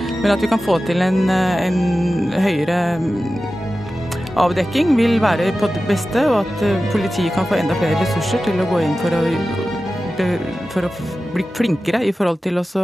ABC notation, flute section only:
X:1
M:6/8
L:1/8
Q:3/8=109
K:G#m
V:1 name="Flute section"
a2 a g z2 | B2 g =g2 g | g3 d2 g | f e2 B2 d |
d3 d2 =g | d d2 B2 c | =d3 ^e2 g | f e2 d2 e |
=g3 d2 g | d d2 c2 c | B4- B z |]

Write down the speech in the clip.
Men at vi kan få til en, en høyere avdekking vil være på det beste, og at eh, politiet kan få enda flere ressurser til å gå inn for å, for å bli flinkere i forhold til å